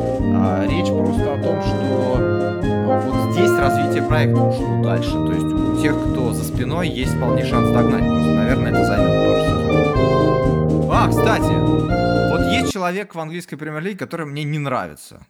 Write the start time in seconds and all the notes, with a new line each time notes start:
Already playing: A#1 C4 G4 D#5
0.18 G2 A#3 A#5, concert bass drum
0.43 D4 G4 A#4 D#5 D6, snare
0.67 G2 C4 C6, concert bass drum, snare
0.92 A#3 G4 A#4 D#5 A#5
1.05 snare
1.16 G#2 G#3 F4 D#5 G#5, concert bass drum, snare
1.41 G3 F4 C5 D#5 F5 G5, snare
1.65 G#2, concert bass drum, snare
1.90 F4 C5 D#5 F5
2.13 G#2 F3 F5, concert bass drum
2.39 F4 C5 D#5 F5, snare
2.62 G#2 G#3 G#5, concert bass drum, snare
2.87 C4 F4 C5 D#5 F5 C6
3.00 snare
3.11 A2 C4 F4 D#5 C6, concert bass drum, snare, crash
3.35 F4 C5 D#5 F5 F6, snare
3.61 A2, concert bass drum, snare
3.85 F4 C5 D#5 F5
4.09 A#2 D#4 G4 D#6, concert bass drum
4.33 C4 A#4 D#5 G5 C6, snare
4.57 A#2 A#3 F4 D5 A#5, concert bass drum, snare
4.82 D4 A#4 D5 F5 D6
4.95 snare
5.06 D#2 D#4 G4 D#5 D#6, concert bass drum, snare
5.31 A#4 D#5 G5, snare
5.56 A#1, concert bass drum, snare
5.79 A#4 D#5 G5
6.05 D#2, concert bass drum, snare
6.29 A#4 D#5 G5
6.54 A#1, concert bass drum, snare
6.78 A#4 D#5 G5
7.02 D#2 A#2 G3 A#3 A#4 A#5, concert bass drum, snare, crash
7.26 C3 G3 D#4 A#4 C5 C6
7.39 snare
7.50 A#1 D3 D5 D6, concert bass drum, snare
7.75 G3 D#4 A#4, snare
7.89 snare
7.99 D#2 D#3 D#5 D#6, concert bass drum
8.23 G3 D#4 A#4, snare
8.48 A#1, concert bass drum, snare
8.71 F3 G3 D#4 A#4 F5 F6, snare
8.85 snare
8.96 G#1 D#3 G#3 C4 D#5 D#6, concert bass drum, snare
9.21 G#3 D#4 C5
9.34 snare
9.46 D#2, concert bass drum, snare
9.69 D3 G#3 D#4 C5 D5 D6, snare
9.83 snare
9.92 G#1 C3 C5 C6, concert bass drum
10.18 G#3 D#4 C5, snare
10.43 D#2, concert bass drum, snare
10.68 G#3 D#4 C5, snare
10.81 snare
10.91 A#1 A#2 G3 D#4 A#4 A#5, concert bass drum, snare, crash
11.15 D3 G3 D#4 A#4 D5 D6
11.29 snare
11.40 A#1 D#3 D#5 D#6, concert bass drum, snare
11.65 G3 D#4 A#4, snare
11.78 snare
11.88 A#1 F3 G#3 D4 F5 F6, concert bass drum
12.14 G#3 D4 A#4, snare
12.38 F2, concert bass drum, snare
12.62 D3 G#3 D4 A#4 D5 D6, snare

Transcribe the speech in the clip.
А речь просто о том, что а, вот здесь развитие проекта ушло дальше. То есть у, у тех, кто за спиной, есть вполне шанс догнать. Просто, наверное, это займет пару сезонов. А, кстати, вот есть человек в английской премьер-лиге, который мне не нравится.